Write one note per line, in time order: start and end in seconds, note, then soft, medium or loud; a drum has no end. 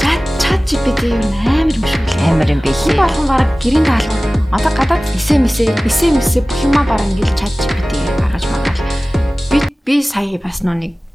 0.00 0.12 F1 medium
0.00 0.11 F3 medium
0.00 0.11 D#4 medium
0.00 0.11 F4 medium
0.00 0.11 G4 medium
0.00 0.11 A#4 medium
0.00 0.11 C5 medium
0.00 kick loud
0.00 clap loud
0.15 0.36 F1 medium
0.15 0.35 F3 medium
0.15 0.35 C#4 medium
0.15 0.35 F4 medium
0.15 0.35 G#4 medium
0.15 0.35 A#4 medium
0.15 0.35 D#5 medium
0.26 open hi-hat medium
0.39 0.72 F1 loud
0.39 0.51 F3 medium
0.39 0.51 C#4 medium
0.39 0.51 F4 medium
0.39 0.51 G#4 medium
0.39 0.51 A#4 medium
0.39 0.51 C#5 medium
0.50 kick loud
0.74 1.08 F1 loud
0.74 0.95 F3 medium
0.74 0.95 C#4 medium
0.74 0.95 F4 medium
0.74 0.95 G#4 medium
0.74 0.95 A#4 medium
0.74 0.95 C#5 medium
0.74 open hi-hat medium
0.98 kick loud
0.98 clap loud
1.11 1.44 F1 loud
1.11 1.23 F3 medium
1.11 1.23 C#4 medium
1.11 1.23 F4 medium
1.11 1.23 G#4 medium
1.11 1.23 A#4 medium
1.11 1.23 C#5 loud
1.22 open hi-hat medium
1.46 1.59 F3 medium
1.46 1.59 C#4 medium
1.46 1.60 F4 medium
1.46 1.59 G#4 medium
1.46 1.59 A#4 medium
1.46 1.60 C#5 loud
1.46 kick loud
1.70 open hi-hat medium
1.83 2.04 F1 medium
1.83 2.03 F3 medium
1.83 2.03 C#4 medium
1.83 2.03 F4 medium
1.83 2.03 G#4 medium
1.83 2.03 A#4 medium
1.83 2.03 C#5 medium
1.94 kick loud
1.94 clap loud
2.07 2.28 F2 medium
2.07 2.27 F3 medium
2.07 2.27 C#4 medium
2.07 2.27 F4 medium
2.07 2.27 G#4 medium
2.07 2.27 A#4 medium
2.07 2.27 D#5 medium
2.18 open hi-hat medium
2.31 2.39 D#1 medium
2.31 2.41 D#3 medium
2.31 2.41 C#4 medium
2.31 2.41 F4 medium
2.31 2.41 G#4 medium
2.31 2.41 A#4 medium
2.31 2.41 C#5 medium
2.42 kick loud
2.42 closed hi-hat medium
2.42 tambourine soft
2.66 3.00 D#1 medium
2.66 2.87 D#3 medium
2.66 2.87 D#4 medium
2.66 2.87 F4 medium
2.66 2.87 G#4 medium
2.66 2.87 A#4 medium
2.66 2.87 C#5 medium
2.66 open hi-hat loud
2.66 tambourine medium
2.79 closed hi-hat medium
2.79 tambourine medium
2.90 kick loud
2.90 clap loud
2.90 closed hi-hat soft
3.03 3.36 D#1 loud
3.03 3.15 D#3 medium
3.03 3.15 D#4 medium
3.03 3.15 F4 medium
3.03 3.15 G#4 medium
3.03 3.15 A#4 medium
3.03 3.15 C#5 loud
3.14 open hi-hat medium
3.14 tambourine medium
3.27 closed hi-hat medium
3.27 tambourine soft
3.38 3.72 D#1 medium
3.38 3.51 D#3 medium
3.38 3.51 D#4 medium
3.38 3.52 F4 medium
3.38 3.51 G#4 medium
3.38 3.51 A#4 medium
3.38 3.51 C#5 loud
3.38 kick loud
3.38 closed hi-hat medium
3.38 tambourine soft
3.62 open hi-hat loud
3.62 tambourine medium
3.75 3.96 D#2 medium
3.75 3.95 D#3 medium
3.75 3.95 D#4 medium
3.75 3.95 F4 medium
3.75 3.95 G#4 medium
3.75 3.95 A#4 medium
3.75 3.95 C#5 medium
3.75 closed hi-hat medium
3.75 tambourine medium
3.86 kick loud
3.86 clap loud
3.86 closed hi-hat medium
3.99 4.20 G#1 medium
3.99 4.19 G#3 medium
3.99 4.19 D#4 medium
3.99 4.19 F4 medium
3.99 4.19 G#4 medium
3.99 4.19 C5 medium
3.99 4.19 F5 medium
4.10 open hi-hat medium
4.10 tambourine loud
4.23 4.56 G#1 loud
4.23 4.35 G#3 medium
4.23 4.35 D#4 medium
4.23 4.35 F4 medium
4.23 4.35 G#4 medium
4.23 4.35 C5 medium
4.23 4.35 D#5 medium
4.23 closed hi-hat medium
4.23 tambourine soft
4.34 kick loud
4.34 closed hi-hat medium
4.34 tambourine soft
4.58 4.92 G#1 loud
4.58 4.79 G#3 medium
4.58 4.79 D#4 medium
4.58 4.79 F4 medium
4.58 4.79 G#4 medium
4.58 4.79 C5 medium
4.58 4.79 D#5 medium
4.58 open hi-hat loud
4.58 tambourine medium
4.71 closed hi-hat medium
4.71 tambourine medium
4.81 kick loud
4.81 clap loud
4.81 closed hi-hat soft
4.81 tambourine soft
4.95 5.28 G#1 medium
4.95 5.07 G#3 medium
4.95 5.07 D#4 medium
4.95 5.07 F4 medium
4.95 5.07 G#4 medium
4.95 5.07 C5 medium
4.95 5.07 D#5 loud
5.06 open hi-hat medium
5.06 tambourine medium
5.19 closed hi-hat medium
5.19 tambourine medium
5.30 5.64 G#1 loud
5.30 5.44 G#3 medium
5.30 5.44 D#4 medium
5.30 5.44 F4 medium
5.30 5.44 G#4 medium
5.30 5.44 C5 medium
5.30 5.44 D#5 loud
5.30 kick loud
5.30 closed hi-hat medium
5.30 tambourine soft
5.54 open hi-hat loud
5.54 tambourine medium
5.67 5.88 G#2 medium
5.67 5.87 G#3 medium
5.67 5.87 D#4 medium
5.67 5.87 F4 medium
5.67 5.87 G#4 medium
5.67 5.87 C5 medium
5.67 5.87 D#5 medium
5.67 closed hi-hat medium
5.67 tambourine medium
5.78 kick loud
5.78 clap loud
5.78 closed hi-hat medium
5.91 6.12 F1 medium
5.91 6.11 F3 medium
5.91 6.11 D#4 medium
5.91 6.11 F4 medium
5.91 6.11 G4 medium
5.91 6.11 A#4 medium
5.91 6.11 D#5 medium
6.02 open hi-hat medium
6.02 tambourine medium
6.14 6.48 F1 loud
6.14 6.27 F3 medium
6.14 6.27 D#4 medium
6.14 6.27 F4 medium
6.14 6.27 G4 medium
6.14 6.27 A#4 medium
6.14 6.27 C5 medium
6.14 closed hi-hat medium
6.14 tambourine medium
6.26 kick loud
6.26 closed hi-hat medium
6.26 tambourine soft
6.50 6.84 F1 medium
6.50 6.71 F3 medium
6.50 6.71 D#4 medium
6.50 6.71 F4 medium
6.50 6.71 G4 medium
6.50 6.71 A#4 medium
6.50 6.71 C5 medium
6.50 open hi-hat loud
6.50 tambourine loud
6.63 closed hi-hat medium
6.63 tambourine medium
6.74 kick loud
6.74 clap loud
6.74 closed hi-hat soft
6.74 tambourine soft
6.87 7.20 F1 loud
6.87 6.99 F3 medium
6.87 6.99 D#4 medium
6.87 6.99 F4 medium
6.87 6.99 G4 medium
6.87 6.99 A#4 medium
6.87 6.99 C5 loud
6.98 open hi-hat medium
6.98 tambourine medium
7.11 closed hi-hat medium
7.11 tambourine medium
7.22 7.36 F3 medium
7.22 7.35 D#4 medium
7.22 7.35 F4 medium
7.22 7.35 G4 medium
7.22 7.35 A#4 medium
7.22 7.35 C5 loud
7.22 kick loud
7.22 closed hi-hat soft
7.22 tambourine soft
7.46 open hi-hat loud
7.46 tambourine medium
7.59 7.80 F1 medium
7.59 7.79 F3 medium
7.59 7.79 D#4 medium
7.59 7.79 F4 medium
7.59 7.79 G4 medium
7.59 7.79 A#4 medium
7.59 7.79 C5 medium
7.59 closed hi-hat medium
7.59 tambourine medium
7.70 kick loud
7.70 clap loud
7.70 closed hi-hat medium
7.70 tambourine soft
7.83 8.04 F1 medium
7.83 8.03 F3 medium
7.83 8.03 C#4 medium
7.83 8.03 F4 medium
7.83 8.03 G#4 medium
7.83 8.03 A#4 medium
7.83 8.03 D#5 medium
7.93 open hi-hat medium
7.93 tambourine medium
8.07 8.40 F1 medium
8.07 8.19 F3 medium
8.07 8.19 C#4 medium
8.07 8.19 F4 medium
8.07 8.19 G#4 medium
8.07 8.19 A#4 medium
8.07 8.19 C#5 medium
8.07 closed hi-hat medium
8.07 tambourine medium
8.18 kick loud
8.18 closed hi-hat soft
8.18 tambourine soft
8.41 8.76 F1 loud
8.41 8.63 F3 medium
8.41 8.63 C#4 medium
8.41 8.63 F4 medium
8.41 8.63 G#4 medium
8.41 8.63 A#4 medium
8.41 8.63 C#5 medium
8.41 open hi-hat loud
8.41 tambourine medium
8.55 closed hi-hat medium
8.55 tambourine medium
8.66 kick loud
8.66 clap loud
8.66 closed hi-hat soft
8.66 tambourine soft
8.79 9.12 F1 loud
8.79 8.91 F3 medium
8.79 8.91 C#4 medium
8.79 8.91 F4 medium
8.79 8.91 G#4 medium
8.79 8.91 A#4 medium
8.79 8.91 C#5 loud
8.90 open hi-hat medium
8.90 tambourine loud
9.03 closed hi-hat medium
9.03 tambourine soft
9.14 9.28 F3 medium
9.14 9.27 C#4 medium
9.14 9.27 F4 medium
9.14 9.27 G#4 medium
9.14 9.28 A#4 medium
9.14 9.27 C#5 loud
9.14 kick loud
9.14 closed hi-hat soft
9.14 tambourine soft
9.38 open hi-hat loud
9.38 tambourine medium
9.51 9.69 F1 medium
9.51 9.69 F3 medium
9.51 9.69 C#4 medium
9.51 9.69 F4 medium
9.51 9.69 G#4 medium
9.51 9.69 A#4 medium
9.51 9.69 C#5 medium
9.51 closed hi-hat medium
9.51 tambourine medium
9.62 kick loud
9.62 clap loud
9.62 closed hi-hat soft
9.62 tambourine soft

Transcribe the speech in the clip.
Чат чат GPT ер нь амар юм шүү лээ. Амар юм Хүн бэлээ. болгон бараг гэрийн даалгавар одоо гадаад Эсэ мэсэ. эсэ мэсэ бүх юма бараг ингээл чат GPT-гээр гаргаж маргаал. Би би сая бас нүг